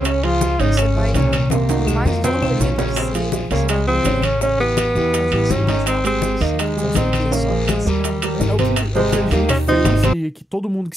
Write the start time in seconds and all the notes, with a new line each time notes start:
Already playing: C#2 C#3 C#4 C#5
0.05 C#4, high bongo, high timbale, long guiro, claves, maracas
0.23 F3 F4 G#4, high bongo, high conga, high timbale
0.41 high bongo, high conga, short guiro, maracas
0.59 G#1 C#3 C#4 D#4 C#5, high bongo, high conga, high timbale, short guiro, maracas
0.77 C#4, high bongo, high conga, high timbale, long guiro, claves, maracas
0.96 F3 F4 G#4, high conga
1.14 C2 A#2 C#4 C#5, high bongo, low bongo, high conga, high timbale, short guiro, maracas
1.32 high bongo, high conga, high timbale, short guiro, claves, maracas
1.50 C3 A#3 C4 C5, high bongo, high conga, high timbale, long guiro, maracas
1.69 D#3 D#4 F#4, high bongo, high conga, high timbale, maracas
1.87 G#3, high bongo, low conga, short guiro, claves, maracas
2.05 F2 D#3 A#3 D#4 F4, high bongo, high conga, low timbale, short guiro, maracas
2.24 C4, high bongo, low conga, low timbale, long guiro, maracas
2.41 C2 D#3 D#4 F4, low conga, claves
2.60 A#1 C#4, high bongo, low bongo, low conga, low timbale, short guiro, maracas
2.78 C#3 C#4 C#5, high bongo, low conga, low timbale, short guiro, maracas
2.96 C4, high bongo, high conga, high timbale, long guiro, claves, maracas
3.14 F3 F4 G#4, high bongo, high conga, high timbale, maracas
3.32 high bongo, high conga, short guiro, maracas
3.50 C#2 C#3 A#3 C#4 C#5, high bongo, high conga, high timbale, short guiro, maracas
3.69 G#3, high bongo, high conga, high timbale, long guiro, claves, maracas
3.86 F3 C4 F4 G#4, high conga
4.04 A1 C#3 C#4 C#5, high bongo, low bongo, high conga, high timbale, short guiro, maracas
4.22 C#4, high bongo, high conga, high timbale, short guiro, claves, maracas
4.41 C#3 C#4 C#5, high bongo, high conga, long guiro, maracas
4.59 E3 B3 E4 G4, high bongo, high conga
4.77 high bongo, high conga, high timbale, short guiro, claves, maracas
4.95 E2 E3 E4 G4, high bongo, short guiro, maracas
5.13 high bongo, high conga, high timbale, long guiro, maracas
5.31 A1 E3 E4 G4, high conga, high timbale, claves
5.50 G#1 C#4, high bongo, low bongo, high conga, low timbale, short guiro, maracas
5.67 D#3 D#4 D#5, high bongo, high conga, high timbale, short guiro, maracas
5.86 C4, high bongo, high conga, high timbale, long guiro, claves, maracas
6.04 G#3 C4 G4 G#4, high bongo, high conga, high timbale, maracas
6.22 high bongo, high conga, short guiro, maracas
6.40 D#2 D#3 A#3 D#4 D#5, high bongo, high conga, high timbale, short guiro, maracas
6.58 G#3, high bongo, high conga, high timbale, long guiro, claves, maracas
6.77 G3 G4 G#4, high conga, maracas
6.94 A#1 D#3 C4 D#4 D#5, high bongo, low bongo, high conga, high timbale, short guiro, maracas
7.13 high bongo, high conga, high timbale, short guiro, claves, maracas
7.31 C#3 A#3 C#4 C#5, high bongo, long guiro, maracas
7.50 F3 F4 G#4, high bongo, high conga
7.68 G#3, high bongo, high conga, high timbale, short guiro, claves, maracas
7.86 D#2 G3 G4 A#4, high bongo, high conga, short guiro, maracas
8.04 high bongo, high conga, high timbale, long guiro, maracas
8.22 G3 G4 A#4, high conga, high timbale, claves, maracas
8.40 G#1, high bongo, low bongo, high conga, short guiro, maracas
8.59 C3 C4 C5, high conga, high timbale, short guiro, maracas
8.76 high bongo, high timbale, long guiro, claves, maracas
8.95 C3 G#3 C4 C5, high conga, maracas
9.12 high bongo, high conga, high timbale, short guiro, maracas
9.31 D#2 D#3 A#3 D#4 G4, high conga, high timbale, short guiro, maracas
9.49 C#4, high bongo, high conga, low conga, high timbale, long guiro, claves, maracas
9.68 C3 C4 D#4 C5, high conga, maracas
9.84 G#1, high bongo, low bongo, high conga, high timbale, low timbale, short guiro, maracas
10.03 C3 C4 C5, high conga, high timbale, short guiro, claves, maracas